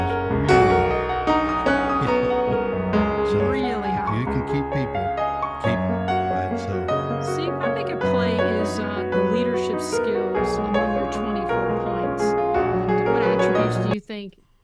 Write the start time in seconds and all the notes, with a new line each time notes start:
Already playing: F#1 C#4 D#4 A#4 C#5 F#5 A#5 C#6 F#6
0.10 A#4
0.30 C#2
0.48 B1 F#4
0.70 A#4
0.90 D#5
1.09 F#5
1.27 D#4 A#5
1.49 D#6
1.66 C#4 F#6
1.90 D#6
2.07 B3 A#5
2.30 F#5
2.52 A#4
2.72 F#2
2.93 C#2 G#3
3.18 G#4
3.40 C#5
3.63 F#5
3.84 G#5
4.07 C#6
4.27 C#2
4.49 G#4
4.72 C#5
4.95 F5
5.17 D#5 G#5
5.42 C#6
5.64 F#2 C#5
5.89 A#3
6.08 F#4 F#5
6.31 C#4
6.51 A#3
6.72 F#4
6.88 C#3 D#5
7.09 A#3
7.27 F#4
7.47 C#4
7.63 A#3 C#5
7.84 F#4
8.01 F#2 B4
8.23 B3
8.39 F#4 C#5
8.59 D#4
8.78 B3
8.96 F#4
9.12 F#3 B4
9.33 B3
9.54 F#4
9.73 D#4
9.92 B3 A#4
10.15 F#4
10.35 B1 G#4
10.58 G#3
10.74 F4 C#5
10.96 C#4
11.15 G#3
11.33 F4
11.49 B2 A#4
11.69 G#3
11.86 F4
12.03 C#4
12.20 G#3 G#4
12.38 F4
12.54 A#1 F#4
12.73 F#3
12.89 F#4 G#4
13.06 C#4 A#4
13.23 F#3 B4
13.39 F#4 C#5
13.55 A#2 D#5
13.75 F#3